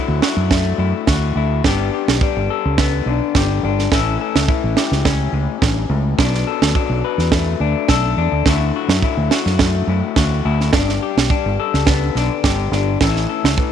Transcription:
Already playing: clean electric guitar D3 F#3 A3 E4 F#4
0.08 fingered electric bass D2
0.22 clean electric guitar F#4, snare
0.37 fingered electric bass F#2
0.51 clean electric guitar A3, kick, snare
0.78 fingered electric bass F#2, clean electric guitar A2 E4
1.07 fingered electric bass D2, clean electric guitar F#4, kick, snare
1.36 fingered electric bass D2, clean electric guitar E4
1.64 fingered electric bass G1, clean electric guitar G2 G3 B3 D4 G4, kick, snare
1.94 clean electric guitar G4
2.08 fingered electric bass B1, snare
2.21 clean electric guitar G3 D4, kick
2.36 fingered electric bass G1
2.50 clean electric guitar A4
2.65 fingered electric bass C#2
2.78 clean electric guitar B3, kick, snare
3.06 fingered electric bass B1, clean electric guitar D3 D4
3.35 fingered electric bass G1, clean electric guitar G4, kick, snare
3.63 fingered electric bass G1, clean electric guitar D4
3.79 snare
3.92 fingered electric bass A1, clean electric guitar A2 E3 C#4 E4 A4, kick, snare
4.21 clean electric guitar A4
4.35 fingered electric bass C#2, snare
4.48 clean electric guitar E3 E4, kick
4.64 fingered electric bass A1
4.77 clean electric guitar G4, snare
4.92 fingered electric bass C#2, snare
5.05 clean electric guitar C#4, kick, snare
5.32 fingered electric bass C#2, clean electric guitar A2, muted clean electric guitar stroke
5.62 fingered electric bass A1, clean electric guitar G2, kick, snare
5.90 fingered electric bass C#2, clean electric guitar A2
6.18 fingered electric bass B1, clean electric guitar B2 D4, kick, snare
6.35 snare
6.47 clean electric guitar A4
6.62 fingered electric bass D2, snare
6.75 clean electric guitar F#3 D4, kick
6.89 fingered electric bass B1
7.04 clean electric guitar B4
7.18 fingered electric bass E2, snare
7.32 clean electric guitar A3, kick, snare
7.60 fingered electric bass D2, clean electric guitar D4, muted clean electric guitar stroke
7.88 fingered electric bass B1, clean electric guitar A4, kick, snare
8.17 fingered electric bass E2, clean electric guitar D4
8.32 fingered electric bass D2
8.46 fingered electric bass D2, clean electric guitar D3 F#3 A3 E4 F#4, kick, snare
8.76 clean electric guitar F#4
8.88 fingered electric bass F#2, snare
9.02 clean electric guitar F#3 E4, kick
9.17 fingered electric bass D2
9.31 clean electric guitar F#4, snare
9.46 fingered electric bass F#2, snare
9.59 clean electric guitar A3, kick, snare
9.87 fingered electric bass F#2, clean electric guitar A2 E4
10.16 fingered electric bass D2, clean electric guitar F#4, kick, snare
10.45 fingered electric bass D2, clean electric guitar E4
10.61 snare
10.73 fingered electric bass G1, clean electric guitar G2 D4, kick, snare
10.89 snare
11.03 clean electric guitar G4
11.17 fingered electric bass B1, snare
11.30 clean electric guitar G3 D4, kick
11.46 fingered electric bass G1
11.60 clean electric guitar A4
11.74 fingered electric bass C#2, snare
11.87 clean electric guitar B3, kick, snare
12.15 fingered electric bass B1, clean electric guitar D3 D4, snare
12.44 fingered electric bass G1, clean electric guitar G4, kick, snare
12.71 fingered electric bass G1, clean electric guitar D4, snare
13.01 fingered electric bass A1, clean electric guitar A2 E3 C#4 E4 A4, kick, snare
13.16 snare
13.29 clean electric guitar A4
13.44 fingered electric bass C#2, snare
13.58 clean electric guitar E3, kick

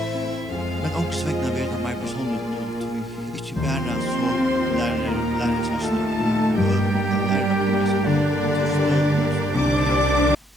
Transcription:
Already playing: cello section A2, harp A2 E3 C4 E4 E5, grand piano E3 C4 E4, viola section A3 E4, violin section E4 C5 E5
0.02 harp A4
0.15 grand piano C4
0.27 harp C4
0.51 harp F2, grand piano F2, cello section F2, viola section G#3 F4, violin section G#4 C5 F5
0.76 harp C4
0.89 grand piano C4
1.02 harp G#4
1.26 grand piano F4, violin section D#5, harp F5
1.52 harp G#4
1.64 grand piano C4
1.77 harp C4
2.03 grand piano A#2, cello section A#2, harp A#2, viola section A#3 F4, violin section G#4 A#4 D5
2.29 harp D4
2.42 grand piano A#3
2.55 harp G#4
2.80 grand piano F4, harp F5
3.06 harp G#4
3.18 grand piano A#3
3.31 harp F3
3.55 grand piano D#2, double bass section D#2, timpani D#3, harp D#3, cello section C4, viola section D#4 F4, violin section G4 C6, oboe C5, clarinet C5, flute C6
3.59 french horn section C4
3.82 harp G3
3.94 grand piano A#3
4.07 harp G4
4.32 grand piano F4, harp F5
4.58 harp G4
4.70 grand piano A#3
5.07 grand piano A#2, cello section A#3, french horn section A#3, harp D#4, oboe A#4, clarinet A#4, flute A#5, violin section A#5
5.45 grand piano A#3
5.58 harp G4
5.81 french horn section A3, cello section A3, grand piano F4, oboe A4, clarinet A4, harp F5, flute A5, violin section A5
6.07 harp G4
6.20 grand piano A#2
6.32 harp A#3
6.55 harp G2, double bass section G2, grand piano G2, french horn section G3, cello section G3, clarinet G4, viola section G4, oboe G4, violin section A#4 G5, flute G5
6.82 harp A#3
6.94 grand piano A#3
7.06 harp G4
7.31 grand piano D4, viola section D4, harp D5
7.57 harp G4
7.69 grand piano A#3
7.82 harp A#3
8.05 french horn section D3, cello section D3, grand piano D3, harp D3, clarinet D4, oboe D4, flute D5, violin section D5
8.30 harp A#3
8.43 grand piano A#3
8.55 harp G4
8.79 grand piano D4, harp D5
9.04 harp G4
9.18 grand piano A#3
9.30 harp A#3
9.54 grand piano C2, double bass section C2, harp C3, viola section D#3, french horn section D4, cello section D4, violin section C5 D6, clarinet D5, oboe D5, flute D6
9.80 harp C4
9.92 grand piano C4
10.05 harp G4
10.28 grand piano D#3

